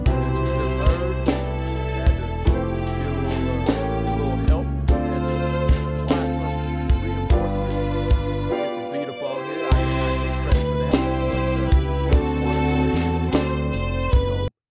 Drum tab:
CC |------|------|------|------|
HH |xxxxxx|xxxxxx|xxxxxx|xxx---|
SD |--oo--|--oo--|--oo--|------|
BD |o-o--o|o----o|o-o--o|o-o---|

CC |x-----|------|
HH |-xxxxx|xxxxxx|
SD |--oo--|--oo--|
BD |o-o--o|o----o|